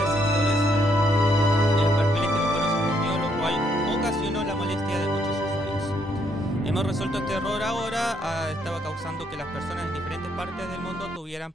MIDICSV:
0, 0, Header, 1, 13, 480
1, 0, Start_track
1, 0, Key_signature, 0, "major"
1, 0, Tempo, 700117
1, 42, Time_signature, 6, 3, 24, 8
1, 1483, Tempo, 753769
1, 2443, Tempo, 805369
1, 3403, Tempo, 831025
1, 5323, Tempo, 762389
1, 6283, Tempo, 831025
1, 6879, End_track
2, 0, Start_track
2, 0, Title_t, "Flute"
2, 0, Program_c, 0, 73
2, 33, Note_on_c, 0, 88, 127
2, 509, Note_on_c, 0, 83, 120
2, 520, Note_off_c, 0, 88, 0
2, 1322, Note_off_c, 0, 83, 0
2, 1479, Note_on_c, 0, 86, 127
2, 1949, Note_off_c, 0, 86, 0
2, 1952, Note_on_c, 0, 84, 83
2, 2200, Note_on_c, 0, 83, 105
2, 2210, Note_off_c, 0, 84, 0
2, 2681, Note_on_c, 0, 81, 83
2, 2690, Note_off_c, 0, 83, 0
2, 2907, Note_off_c, 0, 81, 0
2, 2911, Note_on_c, 0, 83, 95
2, 4099, Note_off_c, 0, 83, 0
2, 6879, End_track
3, 0, Start_track
3, 0, Title_t, "Violin section"
3, 0, Program_c, 1, 48
3, 34, Note_on_c, 1, 88, 124
3, 501, Note_off_c, 1, 88, 0
3, 512, Note_on_c, 1, 83, 127
3, 1473, Note_on_c, 1, 86, 116
3, 1482, Note_off_c, 1, 83, 0
3, 1946, Note_off_c, 1, 86, 0
3, 1950, Note_on_c, 1, 84, 97
3, 2194, Note_on_c, 1, 83, 103
3, 2196, Note_off_c, 1, 84, 0
3, 2664, Note_on_c, 1, 81, 100
3, 2673, Note_off_c, 1, 83, 0
3, 2906, Note_off_c, 1, 81, 0
3, 2912, Note_on_c, 1, 83, 94
3, 4123, Note_off_c, 1, 83, 0
3, 4370, Note_on_c, 1, 79, 63
3, 6490, Note_off_c, 1, 79, 0
3, 6511, Note_on_c, 1, 77, 66
3, 6879, Note_off_c, 1, 77, 0
3, 6879, End_track
4, 0, Start_track
4, 0, Title_t, "Violin section"
4, 0, Program_c, 2, 48
4, 24, Note_on_c, 2, 88, 107
4, 496, Note_off_c, 2, 88, 0
4, 506, Note_on_c, 2, 83, 114
4, 1459, Note_off_c, 2, 83, 0
4, 1468, Note_on_c, 2, 86, 112
4, 1944, Note_off_c, 2, 86, 0
4, 1950, Note_on_c, 2, 84, 85
4, 2196, Note_off_c, 2, 84, 0
4, 2196, Note_on_c, 2, 83, 95
4, 2662, Note_on_c, 2, 81, 77
4, 2674, Note_off_c, 2, 83, 0
4, 2904, Note_on_c, 2, 83, 84
4, 2911, Note_off_c, 2, 81, 0
4, 4096, Note_off_c, 2, 83, 0
4, 4369, Note_on_c, 2, 72, 76
4, 4828, Note_off_c, 2, 72, 0
4, 4851, Note_on_c, 2, 76, 68
4, 4971, Note_off_c, 2, 76, 0
4, 4978, Note_on_c, 2, 72, 69
4, 5094, Note_off_c, 2, 72, 0
4, 5103, Note_on_c, 2, 74, 81
4, 5330, Note_off_c, 2, 74, 0
4, 5331, Note_on_c, 2, 72, 76
4, 5570, Note_off_c, 2, 72, 0
4, 5572, Note_on_c, 2, 71, 67
4, 5688, Note_off_c, 2, 71, 0
4, 5690, Note_on_c, 2, 67, 59
4, 5806, Note_off_c, 2, 67, 0
4, 5812, Note_on_c, 2, 69, 72
4, 6278, Note_off_c, 2, 69, 0
4, 6286, Note_on_c, 2, 67, 67
4, 6511, Note_on_c, 2, 65, 77
4, 6512, Note_off_c, 2, 67, 0
4, 6879, Note_off_c, 2, 65, 0
4, 6879, End_track
5, 0, Start_track
5, 0, Title_t, "Oboe"
5, 0, Program_c, 3, 68
5, 35, Note_on_c, 3, 76, 103
5, 1452, Note_off_c, 3, 76, 0
5, 1481, Note_on_c, 3, 76, 89
5, 2193, Note_on_c, 3, 77, 85
5, 2203, Note_off_c, 3, 76, 0
5, 2744, Note_off_c, 3, 77, 0
5, 2914, Note_on_c, 3, 79, 81
5, 4149, Note_off_c, 3, 79, 0
5, 4366, Note_on_c, 3, 72, 92
5, 4851, Note_on_c, 3, 76, 83
5, 4859, Note_off_c, 3, 72, 0
5, 4975, Note_on_c, 3, 72, 78
5, 4984, Note_off_c, 3, 76, 0
5, 5096, Note_on_c, 3, 74, 84
5, 5104, Note_off_c, 3, 72, 0
5, 5327, Note_on_c, 3, 72, 76
5, 5336, Note_off_c, 3, 74, 0
5, 5575, Note_on_c, 3, 71, 73
5, 5585, Note_off_c, 3, 72, 0
5, 5700, Note_on_c, 3, 67, 68
5, 5710, Note_off_c, 3, 71, 0
5, 5811, Note_off_c, 3, 67, 0
5, 5817, Note_on_c, 3, 69, 85
5, 6286, Note_on_c, 3, 67, 78
5, 6294, Note_off_c, 3, 69, 0
5, 6510, Note_on_c, 3, 65, 96
5, 6518, Note_off_c, 3, 67, 0
5, 6879, Note_off_c, 3, 65, 0
5, 6879, End_track
6, 0, Start_track
6, 0, Title_t, "Clarinet"
6, 0, Program_c, 4, 71
6, 45, Note_on_c, 4, 76, 112
6, 510, Note_on_c, 4, 71, 111
6, 521, Note_off_c, 4, 76, 0
6, 1484, Note_on_c, 4, 74, 120
6, 1493, Note_off_c, 4, 71, 0
6, 1961, Note_off_c, 4, 74, 0
6, 1965, Note_on_c, 4, 72, 82
6, 2197, Note_on_c, 4, 71, 87
6, 2207, Note_off_c, 4, 72, 0
6, 2670, Note_on_c, 4, 69, 80
6, 2678, Note_off_c, 4, 71, 0
6, 2904, Note_on_c, 4, 71, 89
6, 2913, Note_off_c, 4, 69, 0
6, 4119, Note_off_c, 4, 71, 0
6, 6879, End_track
7, 0, Start_track
7, 0, Title_t, "Trumpet"
7, 0, Program_c, 5, 56
7, 0, Note_on_c, 5, 71, 88
7, 1278, Note_off_c, 5, 71, 0
7, 1475, Note_on_c, 5, 69, 90
7, 2891, Note_off_c, 5, 69, 0
7, 2910, Note_on_c, 5, 67, 72
7, 4147, Note_off_c, 5, 67, 0
7, 6879, End_track
8, 0, Start_track
8, 0, Title_t, "Viola section"
8, 0, Program_c, 6, 48
8, 0, Note_on_c, 6, 62, 87
8, 48, Note_on_c, 6, 64, 82
8, 745, Note_off_c, 6, 64, 0
8, 752, Note_off_c, 6, 62, 0
8, 753, Note_on_c, 6, 64, 88
8, 756, Note_on_c, 6, 68, 85
8, 1470, Note_off_c, 6, 64, 0
8, 1471, Note_off_c, 6, 68, 0
8, 1487, Note_on_c, 6, 64, 81
8, 1488, Note_on_c, 6, 60, 77
8, 2177, Note_off_c, 6, 64, 0
8, 2178, Note_off_c, 6, 60, 0
8, 2205, Note_on_c, 6, 60, 78
8, 2205, Note_on_c, 6, 65, 74
8, 2906, Note_off_c, 6, 60, 0
8, 2920, Note_off_c, 6, 65, 0
8, 2924, Note_on_c, 6, 62, 70
8, 2928, Note_on_c, 6, 67, 70
8, 4226, Note_off_c, 6, 62, 0
8, 4251, Note_off_c, 6, 67, 0
8, 4369, Note_on_c, 6, 60, 55
8, 4371, Note_on_c, 6, 52, 62
8, 4480, Note_off_c, 6, 52, 0
8, 4488, Note_on_c, 6, 55, 55
8, 4604, Note_off_c, 6, 60, 0
8, 4608, Note_off_c, 6, 55, 0
8, 4611, Note_on_c, 6, 60, 55
8, 4731, Note_off_c, 6, 60, 0
8, 4732, Note_on_c, 6, 64, 55
8, 4852, Note_off_c, 6, 64, 0
8, 4854, Note_on_c, 6, 60, 57
8, 4968, Note_on_c, 6, 55, 55
8, 4972, Note_off_c, 6, 60, 0
8, 5088, Note_off_c, 6, 55, 0
8, 5094, Note_on_c, 6, 52, 55
8, 5209, Note_off_c, 6, 52, 0
8, 5215, Note_on_c, 6, 55, 55
8, 5327, Note_off_c, 6, 55, 0
8, 5328, Note_on_c, 6, 60, 53
8, 5446, Note_on_c, 6, 64, 58
8, 5448, Note_off_c, 6, 60, 0
8, 5566, Note_off_c, 6, 64, 0
8, 5571, Note_on_c, 6, 60, 57
8, 5687, Note_off_c, 6, 60, 0
8, 5687, Note_on_c, 6, 55, 54
8, 5803, Note_on_c, 6, 62, 53
8, 5804, Note_off_c, 6, 55, 0
8, 5805, Note_on_c, 6, 57, 56
8, 5914, Note_off_c, 6, 57, 0
8, 5918, Note_off_c, 6, 62, 0
8, 5926, Note_on_c, 6, 62, 50
8, 6043, Note_off_c, 6, 62, 0
8, 6047, Note_on_c, 6, 65, 56
8, 6164, Note_off_c, 6, 65, 0
8, 6166, Note_on_c, 6, 69, 53
8, 6285, Note_off_c, 6, 69, 0
8, 6289, Note_on_c, 6, 65, 59
8, 6399, Note_off_c, 6, 65, 0
8, 6405, Note_on_c, 6, 62, 51
8, 6515, Note_off_c, 6, 62, 0
8, 6518, Note_on_c, 6, 57, 58
8, 6633, Note_off_c, 6, 57, 0
8, 6642, Note_on_c, 6, 62, 56
8, 6761, Note_off_c, 6, 62, 0
8, 6765, Note_on_c, 6, 65, 54
8, 6879, Note_off_c, 6, 65, 0
8, 6879, End_track
9, 0, Start_track
9, 0, Title_t, "Bassoon"
9, 0, Program_c, 7, 70
9, 39, Note_on_c, 7, 62, 100
9, 1480, Note_on_c, 7, 60, 89
9, 1490, Note_off_c, 7, 62, 0
9, 2190, Note_off_c, 7, 60, 0
9, 2194, Note_on_c, 7, 60, 82
9, 2734, Note_off_c, 7, 60, 0
9, 2915, Note_on_c, 7, 62, 77
9, 4149, Note_off_c, 7, 62, 0
9, 6879, End_track
10, 0, Start_track
10, 0, Title_t, "French horn section"
10, 0, Program_c, 8, 60
10, 41, Note_on_c, 8, 52, 94
10, 41, Note_on_c, 8, 62, 93
10, 1455, Note_off_c, 8, 62, 0
10, 1484, Note_on_c, 8, 60, 90
10, 2187, Note_off_c, 8, 60, 0
10, 2200, Note_off_c, 8, 52, 0
10, 2206, Note_on_c, 8, 53, 77
10, 2207, Note_on_c, 8, 62, 78
10, 2920, Note_off_c, 8, 53, 0
10, 2923, Note_on_c, 8, 55, 75
10, 4153, Note_off_c, 8, 55, 0
10, 4176, Note_off_c, 8, 62, 0
10, 6879, End_track
11, 0, Start_track
11, 0, Title_t, "Cello section"
11, 0, Program_c, 10, 48
11, 39, Note_on_c, 10, 44, 102
11, 1454, Note_off_c, 10, 44, 0
11, 1480, Note_on_c, 10, 45, 87
11, 2174, Note_off_c, 10, 45, 0
11, 2198, Note_on_c, 10, 38, 77
11, 2911, Note_on_c, 10, 43, 77
11, 2916, Note_off_c, 10, 38, 0
11, 3575, Note_off_c, 10, 43, 0
11, 3637, Note_on_c, 10, 43, 77
11, 3865, Note_off_c, 10, 43, 0
11, 3881, Note_on_c, 10, 45, 78
11, 4125, Note_off_c, 10, 45, 0
11, 4127, Note_on_c, 10, 47, 77
11, 4366, Note_off_c, 10, 47, 0
11, 4368, Note_on_c, 10, 48, 75
11, 4971, Note_off_c, 10, 48, 0
11, 5093, Note_on_c, 10, 43, 64
11, 5686, Note_off_c, 10, 43, 0
11, 5807, Note_on_c, 10, 41, 70
11, 6397, Note_off_c, 10, 41, 0
11, 6516, Note_on_c, 10, 41, 66
11, 6879, Note_off_c, 10, 41, 0
11, 6879, End_track
12, 0, Start_track
12, 0, Title_t, "Timpani"
12, 0, Program_c, 11, 47
12, 2915, Note_on_c, 11, 43, 48
12, 2953, Note_off_c, 11, 43, 0
12, 3054, Note_on_c, 11, 43, 48
12, 3094, Note_off_c, 11, 43, 0
12, 3101, Note_on_c, 11, 43, 48
12, 3140, Note_off_c, 11, 43, 0
12, 3147, Note_on_c, 11, 43, 50
12, 3184, Note_off_c, 11, 43, 0
12, 3191, Note_on_c, 11, 43, 55
12, 3229, Note_off_c, 11, 43, 0
12, 3236, Note_on_c, 11, 43, 53
12, 3271, Note_off_c, 11, 43, 0
12, 3278, Note_on_c, 11, 43, 53
12, 3314, Note_off_c, 11, 43, 0
12, 3321, Note_on_c, 11, 43, 55
12, 3362, Note_off_c, 11, 43, 0
12, 3369, Note_on_c, 11, 43, 60
12, 3405, Note_off_c, 11, 43, 0
12, 3411, Note_on_c, 11, 43, 63
12, 3447, Note_off_c, 11, 43, 0
12, 3454, Note_on_c, 11, 43, 65
12, 3494, Note_off_c, 11, 43, 0
12, 3501, Note_on_c, 11, 43, 69
12, 3540, Note_off_c, 11, 43, 0
12, 3547, Note_on_c, 11, 43, 72
12, 3585, Note_off_c, 11, 43, 0
12, 3592, Note_on_c, 11, 43, 75
12, 3629, Note_off_c, 11, 43, 0
12, 3636, Note_on_c, 11, 43, 72
12, 3668, Note_off_c, 11, 43, 0
12, 3675, Note_on_c, 11, 43, 81
12, 3717, Note_off_c, 11, 43, 0
12, 3724, Note_on_c, 11, 43, 81
12, 3763, Note_off_c, 11, 43, 0
12, 3769, Note_on_c, 11, 43, 77
12, 3815, Note_off_c, 11, 43, 0
12, 3821, Note_on_c, 11, 43, 87
12, 3859, Note_off_c, 11, 43, 0
12, 3865, Note_on_c, 11, 43, 91
12, 3905, Note_off_c, 11, 43, 0
12, 3912, Note_on_c, 11, 43, 91
12, 3955, Note_off_c, 11, 43, 0
12, 3963, Note_on_c, 11, 43, 100
12, 4000, Note_off_c, 11, 43, 0
12, 4007, Note_on_c, 11, 43, 99
12, 4046, Note_off_c, 11, 43, 0
12, 4053, Note_on_c, 11, 43, 102
12, 4088, Note_off_c, 11, 43, 0
12, 4095, Note_on_c, 11, 43, 106
12, 4126, Note_off_c, 11, 43, 0
12, 4133, Note_on_c, 11, 43, 120
12, 4174, Note_off_c, 11, 43, 0
12, 4181, Note_on_c, 11, 43, 117
12, 4219, Note_off_c, 11, 43, 0
12, 4226, Note_on_c, 11, 43, 115
12, 4262, Note_off_c, 11, 43, 0
12, 4269, Note_on_c, 11, 43, 115
12, 4308, Note_off_c, 11, 43, 0
12, 4315, Note_on_c, 11, 43, 114
12, 4359, Note_off_c, 11, 43, 0
12, 4362, Note_on_c, 11, 48, 81
12, 5065, Note_off_c, 11, 48, 0
12, 6879, End_track
13, 0, Start_track
13, 0, Title_t, "Double bass section"
13, 0, Program_c, 12, 48
13, 40, Note_on_c, 12, 32, 90
13, 1454, Note_off_c, 12, 32, 0
13, 1479, Note_on_c, 12, 33, 86
13, 2173, Note_off_c, 12, 33, 0
13, 2197, Note_on_c, 12, 38, 78
13, 2912, Note_on_c, 12, 31, 68
13, 2916, Note_off_c, 12, 38, 0
13, 4220, Note_off_c, 12, 31, 0
13, 4368, Note_on_c, 12, 36, 65
13, 4971, Note_off_c, 12, 36, 0
13, 5093, Note_on_c, 12, 31, 64
13, 5686, Note_off_c, 12, 31, 0
13, 5805, Note_on_c, 12, 29, 63
13, 6397, Note_off_c, 12, 29, 0
13, 6517, Note_on_c, 12, 29, 70
13, 6879, Note_off_c, 12, 29, 0
13, 6879, End_track
0, 0, End_of_file